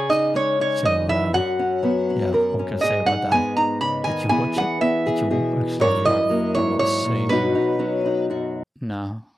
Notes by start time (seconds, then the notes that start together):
Already playing: C#3 G#4
0.09 D#4 D#5
0.34 G#3 C#4 C#5
0.60 D#4 C#5
0.83 D#3 D#5
1.09 E3 E5
1.33 F#2 F#4 F#5
1.59 C#4
1.83 F#3 B3
2.10 C#4
2.33 F#2 A#4
2.59 C#4
2.81 G#2 G#4 D#5
3.06 D#4 F#5
3.32 G#3 B3 G#5
3.57 D#4 A#5
3.81 C#3 B5
4.04 D#3 G#5
4.29 E3 B3 E4 G#4 G#5
4.56 G#4 F#5
4.81 B3 E4 E5
5.06 G#4
5.30 B2 G#4
5.80 F#2 A#4 C#5
6.05 E4 D#5
6.30 F#3 A#3
6.55 E4 C#5
6.79 G#2 C#5
7.05 A#2
7.29 B2 F#3 C#4 D#4 F#4 B4
7.55 D#4
7.79 F#3 C#4
8.06 D#4
8.30 F#2 F#4